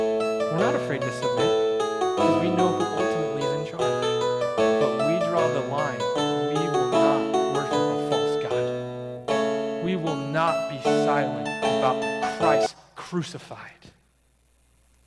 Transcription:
harpsichord
Already playing: A2 A3 C#5
0.20 E5
0.40 D5
0.59 B2 C#5
1.02 C#5
1.22 B4
1.38 A2 A4
1.80 G#4
2.01 F#4
2.17 G#2 B3 E4
2.59 F#4
2.80 G#4
2.97 A2 C#5
3.41 B4
3.79 B2 G#4
4.03 A4
4.21 B4
4.41 D5
4.58 A2 A3 C#5
4.81 D5
5.00 E5
5.21 D5
5.37 B2 C#5
5.78 C#5
6.00 B4
6.16 D3 A4
6.56 G#4
6.74 F#4
6.92 C#3 A3 E4
7.34 F#4
7.55 G#4
7.71 D3 B4
8.12 A4
8.51 B2
9.28 C#3 A3 C#5
10.07 C#4
10.47 E5
10.85 D3 A3 F#5
11.46 A5
11.62 C#3 A3 G5
12.02 A5
12.23 F#5
12.41 A2 E5
12.63 F#5

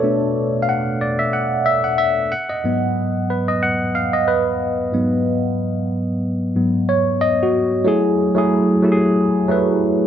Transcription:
tine electric piano
Already playing: B2 A3 D4 A4 B4 C#5 D5 E5
0.03 B2 A3 D4
0.62 F5
0.69 F#5
1.01 D5
1.19 E5
1.33 F#5
1.66 E5
1.84 F#5
1.98 E5
2.32 F#5
2.49 D#5
2.64 G#2 F#3 B3
3.30 B4
3.48 D#5
3.63 F#5
3.95 F5
4.13 D#5
4.28 B4
4.93 G#2 F#3 B3
6.55 G#2 F#3 B3
6.89 C#5
7.21 D#5
7.43 F#4
7.84 F#3 A3 E4 G#4
8.35 F#3 A3 E4 G#4
8.82 F#3 A3 E4 G4
8.92 G#4
9.48 F#3 A3 E4 B4

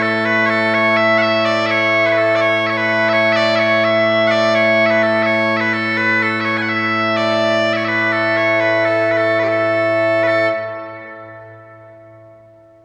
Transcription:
bagpipes
Already playing: A2 A3
0.02 A4
0.25 B4
0.46 C#5
0.50 A4
0.74 C#5
0.97 E5
1.18 E5 F#5
1.45 D5
1.66 E5
1.71 C#5
2.06 B4 C#5
2.11 B4
2.18 A4
2.35 D5
2.41 C#5
2.67 C#5 E5
2.77 B4
3.09 E5
3.13 C#5
3.33 D5 E5
3.56 C#5 E5
3.84 E5
4.27 F#5
4.31 D5
4.55 C#5
4.86 E5
4.90 B4
5.03 A4
5.23 C#5 E5
5.57 B4 E5
5.73 A4
5.97 B4
6.22 A4
6.41 E5
6.45 C#5
6.57 G#5
6.62 F#5
6.69 E5
7.17 D5
7.73 C#5 E5
7.85 B4 E5
8.12 A4
8.37 C#5
8.60 B4
8.85 A4
9.11 B4
9.17 A4
9.39 B4
9.43 G4
9.48 A4
10.23 B4
10.27 A4

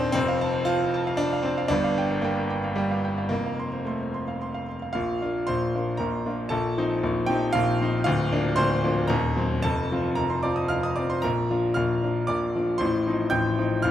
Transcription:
grand piano
Already playing: D#1 D#2 A#3 C4 D4 D#4 G4 C5 G5
0.02 C5
0.12 F1 F2 C4
0.28 F5
0.41 A5
0.55 C5
0.65 F4 A5
0.81 C5
0.94 A5
1.07 F5
1.17 D4 A5
1.33 F5
1.43 C4 A5
1.58 F5
1.68 G1 G2 D4
1.84 F5
1.98 G5
2.11 A#4
2.22 A#3 G5
2.37 A#4
2.50 G5
2.64 F5
2.75 G3 G5
2.91 F5
3.05 G5
3.18 F5
3.29 F1 F2 A#3
3.46 F5
3.59 C6
3.73 C5
3.85 A3 C6
4.00 C5
4.14 C6
4.28 F5
4.42 C6
4.54 F5
4.68 C6
4.82 F5
4.93 A#1 A#2 F4 F5
5.22 A#3 D4 F4
5.47 A#1 A#2 C5 C6
5.75 A#3 D4 F4
5.97 A#1 A#2 A#4 A#5
6.26 A#3 D4 F4
6.49 A#1 A#2 A4 A5
6.78 F3 C4 D#4
7.04 A#1 A#2
7.26 F3 C4 D#4 G4 G5
7.53 A#1 A#2 F4 F5
7.81 F3 C4 D#4
8.04 D1 D2 F4 F5
8.32 F3 A#3 D4
8.56 D1 D2 C5 C6
8.84 F3 A#3 D4
9.08 D#1 D#2 A#4 A#5
9.37 F#3 C4
9.62 F1 F2 A4 A5
9.92 F3 C4 F4
10.15 F1 F2 A#4 A#5
10.30 C5 C6
10.43 F3 C4 F4 D5 D6
10.56 D#5 D#6
10.68 F1 F2 F5 F6
10.83 D#5 D#6
10.96 F3 C4 F4 D5 D6
11.10 C5 C6
11.22 A#1 A#2 A#4 A#5
11.50 F3 D4 F4
11.74 A#1 A#2 F5 F6
12.03 F3 D4 F4
12.27 A#1 A#2 D5 D6
12.55 F3 D4 F4
12.78 A1 A2 C5 C6
13.07 F3 C4 D#4
13.30 A1 A2 G5 G6
13.59 F3 C4 D#4
13.82 A1 A2 F5 F6

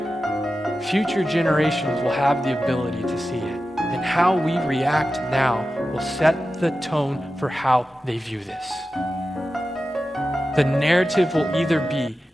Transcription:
grand piano
Already playing: G#3 C#4 F4
0.05 F#5
0.23 G#2 F5
0.44 D#5
0.65 C#4 F4 F5
0.85 F#5
1.05 G#3 C#4 F4 F5
1.25 D#5
1.45 A#1 C#5
1.64 F5
1.85 A#3 C#4 F4 D#5
2.06 C#5
2.26 A#3 C#4 F4 F5
2.44 D#5
2.62 F2 C#5
3.03 C#4 F4
3.41 A#3 C#4 F4
3.77 A#1 G#5
3.97 F#5
4.16 A#3 C#4 F#4 F5
4.37 D#5
4.56 A#3 C#4 F#4 F5
4.75 F#5
4.93 B1 F5
5.12 D#5
5.33 G#3 B3 F#4 F5
5.53 D#5
5.76 C#2 G#3 B3 F4 C#5
5.98 F5
6.19 F#3 A#3 C#4 F5
6.64 C#3 F#5
7.14 F#2
8.49 F#5
8.70 G#5
8.93 F#2 F#5
9.35 A#3 C#4
9.55 F5
9.75 D#5
9.95 C#5
10.15 C#2 F#5
10.34 F5
10.53 A#3 C#4 D#5
10.73 C#5
10.94 D#5
11.14 F5
11.34 F#2 D#5
11.53 C#5
11.74 B3 C#4 D#5

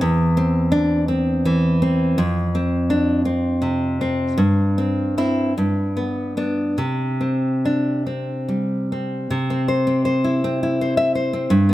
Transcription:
nylon-string guitar
0.01 E2
0.37 C4
0.72 D4
1.08 C4
1.45 E3
1.82 C4
2.18 F2
2.55 C4
2.90 D4
3.25 C4
3.62 C3
4.01 C4
4.38 G2
4.78 C4
5.18 C4 E4
5.58 G2
5.97 B3
6.37 B3 D4
6.78 C3
7.21 C4
7.65 D4
8.07 C4
8.48 G3
8.92 C4
9.30 C3
9.50 C4
9.68 C5
9.87 C4
10.05 C5
10.24 E4
10.44 C4
10.63 E4
10.81 C5
10.97 E5
11.15 C5
11.33 C4
11.50 G2
11.69 B3

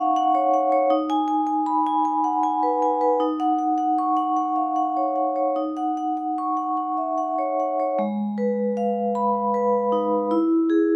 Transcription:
vibraphone
Already playing: D#4 F5 F#5 C#6
0.16 F#5
0.35 C#5
0.54 F#5
0.72 C#5
0.90 D#4
1.10 G#5
1.28 G#5
1.47 G#5
1.66 B5
1.87 G#5
2.05 G#5
2.24 F#5
2.43 G#5
2.63 B4
2.82 G#5
3.01 B4
3.20 D#4
3.40 F#5
3.59 F#5
3.78 F#5
3.99 C#6
4.17 F#5
4.37 F#5
4.56 F5
4.76 F#5
4.97 C#5
5.16 F#5
5.36 C#5
5.56 D#4
5.77 F#5
5.97 F#5
6.17 F#5
6.38 C#6
6.57 F#5
6.77 F#5
6.97 E5
7.18 F#5
7.39 C#5
7.60 F#5
7.80 C#5
7.99 G#3
8.38 B4
8.77 F5
9.15 B5
9.54 B4
9.92 D#4
10.31 E4
10.70 G#4

